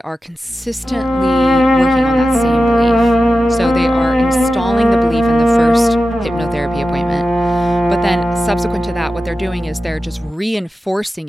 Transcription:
0.45 7.25 A#1 soft
0.88 2.36 C4 medium
2.35 3.65 A#3 medium
3.64 4.61 C4 medium
4.59 5.14 A#3 medium
5.15 6.13 A#3 medium
6.12 9.59 F3 medium
7.26 10.32 A#1 soft

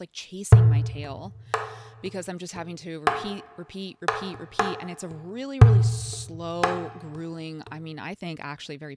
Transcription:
0.52 darbuka dum medium
1.04 darbuka ka soft
1.54 darbuka tek medium
2.05 darbuka ka soft
2.56 darbuka ka soft
3.07 darbuka tek medium
4.08 darbuka tek medium
4.34 darbuka ka soft
4.59 darbuka tek medium
5.11 darbuka ka soft
5.61 darbuka dum medium
6.13 darbuka ka soft
6.63 darbuka tek medium
7.15 darbuka ka soft
7.67 darbuka ka soft

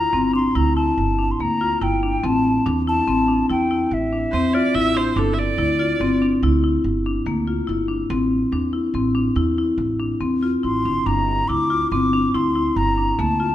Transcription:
0.00 0.32 A#5 medium
0.13 0.47 G1 medium
0.13 0.25 C4 medium
0.34 0.45 D4 medium
0.34 0.57 C6 medium
0.55 0.89 D2 medium
0.55 0.67 E4 medium
0.55 0.76 A#5 medium
0.76 0.99 E4 medium
0.76 1.33 A5 medium
0.97 1.31 G1 medium
1.19 1.30 D4 medium
1.31 1.43 C6 medium
1.40 1.73 D2 medium
1.40 1.52 A#3 medium
1.40 1.84 A#5 medium
1.61 1.72 F4 medium
1.81 2.15 G1 medium
1.81 1.93 E4 medium
1.81 2.27 G5 medium
2.03 2.14 D4 medium
2.23 2.57 A1 medium
2.23 2.46 C4 medium
2.23 2.67 A5 medium
2.66 2.99 E2 medium
2.66 2.77 D4 medium
2.87 2.98 E4 medium
2.87 3.47 A5 medium
3.07 3.41 A1 medium
3.07 3.19 C4 medium
3.28 3.40 D4 medium
3.49 3.83 E2 medium
3.49 3.61 E4 medium
3.49 3.95 G5 medium
3.71 3.93 E4 medium
3.91 4.25 A1 medium
3.91 4.97 E5 medium
4.13 4.24 D4 medium
4.32 4.66 E2 medium
4.32 4.45 C4 medium
4.32 4.55 C5 medium
4.54 4.66 F4 medium
4.54 4.76 D5 medium
4.75 5.08 A1 medium
4.75 4.86 E4 medium
4.75 4.98 E5 loud
4.95 5.06 D4 medium
4.95 5.20 C5 medium
5.16 5.50 G1 medium
5.16 5.39 D4 medium
5.16 5.35 A4 loud
5.34 5.40 E5 medium
5.39 6.22 D5 medium
5.58 5.92 D2 medium
5.58 5.70 E4 medium
5.79 5.91 F4 medium
6.00 6.34 G1 medium
6.00 6.12 C4 medium
6.22 6.33 D4 medium
6.43 6.76 D2 medium
6.43 6.54 E4 medium
6.64 6.86 E4 medium
6.84 7.18 G1 medium
7.06 7.17 D4 medium
7.26 7.59 D2 medium
7.26 7.38 A#3 medium
7.47 7.59 F4 medium
7.67 8.02 G1 medium
7.67 7.79 E4 medium
7.88 8.00 D4 medium
8.10 8.43 A1 medium
8.10 8.33 C4 medium
8.52 8.85 E2 medium
8.52 8.64 D4 medium
8.73 8.84 E4 medium
8.94 9.27 A1 medium
8.94 9.06 C4 medium
9.15 9.26 D4 medium
9.36 9.70 E2 medium
9.36 9.48 E4 medium
9.58 9.81 E4 medium
9.78 10.12 A1 medium
10.00 10.11 D4 medium
10.20 10.55 E2 medium
10.20 10.32 C4 medium
10.43 10.54 F4 medium
10.63 10.84 A1 medium
10.63 10.75 E4 medium
10.63 11.08 C6 medium
10.85 11.05 G1 medium
10.85 10.97 D4 medium
11.06 11.41 G1 medium
11.06 11.29 D4 medium
11.06 11.50 A#5 medium
11.48 11.84 D2 medium
11.48 11.61 E4 medium
11.48 11.91 D6 loud
11.70 11.82 F4 medium
11.91 12.26 G1 medium
11.91 12.04 C4 medium
11.91 12.37 D6 medium
12.13 12.25 D4 medium
12.34 12.68 D2 medium
12.34 12.46 E4 medium
12.34 12.78 C6 medium
12.55 12.78 E4 medium
12.76 13.10 G1 medium
12.76 13.21 A#5 medium
12.98 13.09 D4 medium
13.19 13.53 D2 medium
13.19 13.30 A#3 medium
13.19 13.54 A5 medium
13.40 13.51 F4 medium

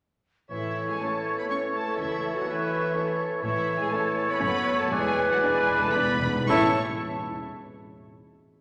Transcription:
0.51 0.90 A1 medium
0.51 0.90 A2 soft
0.51 1.22 A2 soft
0.51 0.86 E3 soft
0.51 3.40 E3 soft
0.51 0.86 E4 medium
0.51 3.40 A4 soft
0.51 1.95 C#5 medium
0.51 3.40 C#5 soft
0.51 0.86 E5 medium
0.88 1.01 G#3 soft
0.88 1.01 G#4 soft
0.88 1.01 G#5 medium
1.00 1.38 A3 soft
1.00 1.37 A3 soft
1.00 1.37 C#4 soft
1.00 1.38 A4 soft
1.00 1.38 A5 medium
1.38 1.50 B3 medium
1.38 1.43 B4 soft
1.38 1.44 B5 medium
1.50 1.86 A3 soft
1.50 1.86 C#4 soft
1.50 1.61 C#4 medium
1.50 1.74 C#5 medium
1.50 1.58 C#6 medium
1.74 1.98 A3 medium
1.74 1.99 A4 medium
1.74 1.98 A5 medium
1.97 2.37 C#2 medium
1.97 2.37 C#3 medium
1.97 2.35 E3 soft
1.97 2.35 E4 medium
1.97 2.46 A4 soft
1.97 2.34 E5 medium
2.35 2.47 F#3 medium
2.35 2.47 F#4 medium
2.35 2.47 F#5 medium
2.47 3.18 E3 medium
2.47 2.84 A3 soft
2.47 2.84 C#4 soft
2.47 3.18 E4 medium
2.47 2.95 B4 medium
2.47 3.20 E5 medium
2.95 3.32 A3 medium
2.95 3.32 C#4 medium
2.95 3.43 A4 soft
3.43 3.82 A1 medium
3.43 4.13 A2 medium
3.43 3.82 A2 medium
3.43 4.43 E3 medium
3.43 3.78 E3 medium
3.43 3.77 E4 medium
3.43 4.89 A4 medium
3.43 5.39 C#5 medium
3.43 4.89 C#5 medium
3.43 3.77 E5 medium
3.80 3.92 G#3 medium
3.80 3.92 G#4 medium
3.80 3.93 G#5 medium
3.91 4.29 A3 medium
3.91 4.29 C#4 medium
3.91 4.28 A4 medium
3.91 4.29 A5 medium
4.28 4.35 B3 medium
4.28 4.39 B4 medium
4.28 4.39 B5 medium
4.40 4.81 F#1 medium
4.40 4.81 F#2 medium
4.40 4.92 F#3 medium
4.40 4.79 A3 medium
4.40 4.78 B3 medium
4.40 4.79 C#4 medium
4.40 4.78 B4 medium
4.40 4.78 B5 loud
4.78 4.92 A3 medium
4.78 4.91 A4 medium
4.78 4.92 A5 medium
4.90 5.32 E1 medium
4.90 4.98 E2 soft
4.90 5.33 E2 medium
4.90 6.20 E3 medium
4.90 5.29 G#3 medium
4.90 5.29 G#4 medium
4.90 6.20 B4 medium
4.90 6.20 D5 medium
4.90 5.30 G#5 loud
4.99 5.06 E2 soft
5.07 5.14 E2 soft
5.15 5.21 E2 soft
5.23 5.30 E2 soft
5.30 5.38 E2 soft
5.30 5.43 F#3 medium
5.30 5.43 F#4 medium
5.30 5.43 F#5 medium
5.39 5.45 E2 soft
5.39 5.82 G#3 medium
5.39 5.97 B4 medium
5.39 5.81 G#5 medium
5.43 5.54 E2 soft
5.43 5.82 B3 medium
5.43 5.83 D4 medium
5.43 5.82 G#4 medium
5.55 5.61 E2 soft
5.62 5.69 E2 soft
5.70 5.77 E2 medium
5.78 5.85 E2 medium
5.78 5.96 A4 medium
5.78 5.96 A5 loud
5.83 5.93 E2 medium
5.83 5.96 A3 medium
5.94 6.01 E2 medium
5.94 6.48 B3 medium
5.94 6.36 B3 medium
5.94 6.36 D4 medium
5.94 6.49 B4 medium
5.94 6.22 D5 medium
5.94 6.49 B5 loud
6.02 6.09 E2 medium
6.10 6.18 E2 medium
6.19 6.25 E2 medium
6.27 6.34 E2 medium
6.35 6.43 E2 medium
6.49 6.79 A1 medium
6.49 6.79 A2 medium
6.49 6.74 A2 medium
6.49 6.72 E3 medium
6.49 6.78 A3 medium
6.49 6.71 C#4 medium
6.49 6.78 E4 medium
6.49 6.71 E4 medium
6.49 6.78 C#5 medium
6.49 6.72 E5 medium
6.49 6.78 A5 medium
6.49 6.79 C#6 loud

